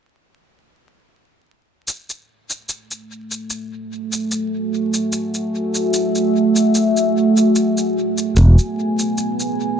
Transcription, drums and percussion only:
1.88 shaker soft
2.10 shaker soft
2.50 shaker soft
2.69 shaker soft
2.91 shaker soft
3.31 shaker soft
3.50 shaker soft
4.13 shaker soft
4.31 shaker soft
4.94 shaker soft
5.12 shaker soft
5.34 shaker soft
5.75 shaker soft
5.94 shaker soft
6.15 shaker soft
6.56 shaker soft
6.75 shaker soft
6.97 shaker soft
7.37 shaker soft
7.56 shaker soft
7.78 shaker soft
8.18 shaker soft
8.37 shaker soft
8.58 shaker soft
8.99 shaker soft
9.18 shaker soft
9.40 shaker soft

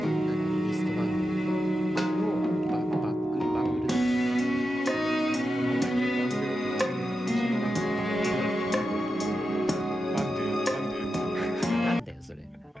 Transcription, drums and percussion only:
1.97 snare soft
2.44 high tom medium
2.69 high tom medium
2.93 mid tom medium
3.41 floor tom medium
3.66 floor tom medium
3.89 kick medium
3.89 closed hi-hat medium
3.89 crash medium
4.39 closed hi-hat medium
4.86 cross-stick medium
4.86 closed hi-hat medium
5.34 closed hi-hat medium
5.82 kick medium
5.82 closed hi-hat medium
6.31 closed hi-hat medium
6.79 cross-stick loud
6.79 closed hi-hat medium
7.27 closed hi-hat medium
7.75 kick medium
7.75 closed hi-hat medium
8.24 closed hi-hat medium
8.72 cross-stick medium
8.72 closed hi-hat medium
9.20 closed hi-hat medium
9.69 kick medium
9.69 closed hi-hat medium
10.18 kick medium
10.18 closed hi-hat medium
10.66 cross-stick loud
10.66 closed hi-hat medium
11.14 kick medium
11.14 closed hi-hat medium
11.63 kick medium
11.63 closed hi-hat medium

